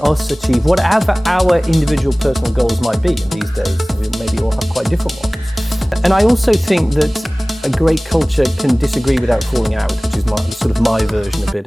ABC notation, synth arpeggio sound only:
X:1
M:4/4
L:1/16
Q:"Swing 16ths" 1/4=125
K:Am
V:1 name="Synth arpeggio sound"
A, A, z A, A, z A, A, z A, A, z A, A, z A, | A, z A, A, z A, A, z A, A, z E, A, z A, A | A, z A, A, z A, A, z A, A, z A, A, z A, A, | z A, A, z A, A, z A, A, z A, A, z A, A, z |
A, A, z A, A, z A, A, z A, A, z A, A, z A, | A, z A, A, z A, A, z A, A, A, A G, z E, G, |]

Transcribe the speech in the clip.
us achieve whatever our individual personal goals might be. And these days, we maybe all have quite different ones. And I also think that a great culture can disagree without falling out, which is my, sort of my version a bit